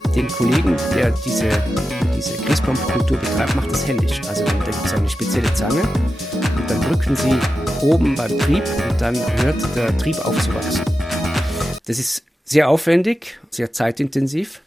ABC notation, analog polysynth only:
X:1
M:4/4
L:1/16
Q:1/4=122
K:E
V:1 name="Analog polysynth"
[^E,G,B,CG] z2 [E,G,B,CG]3 [E,G,B,CG] z3 [F,A,C=EB] z2 [F,A,CEB] z2 | [F,A,B,DA] z2 [F,A,B,DA]3 [E,G,B,DF] z3 [E,G,B,DG] z2 [E,G,B,DG] z2 | [^E,G,B,CG] z2 [E,G,B,CG]3 [E,G,B,CG] z3 [F,A,C=EB] z2 [F,A,CEB] z2 | [F,A,B,DA] z2 [F,A,B,DA]3 [E,G,B,DF] z3 [E,G,B,DG] z2 [E,G,B,DG] z2 |
[^E,G,B,CG] z2 [E,G,B,CG]3 [E,G,B,CG] z3 [F,A,C=EB] z2 [F,A,CEB] z2 | [F,A,B,DA] z2 [F,A,B,DA]3 [E,G,B,DF] z3 [E,G,B,DG] z2 [E,G,B,DG] z2 |]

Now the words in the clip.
Den Kollegen, der diese, diese Christbaumkultur betreibt, macht das händisch. Also wenn, da gibt es eine spezielle Zange und dann drücken sie oben beim Trieb und dann hört der Trieb auf zu wachsen. Das ist sehr aufwendig, sehr zeitintensiv.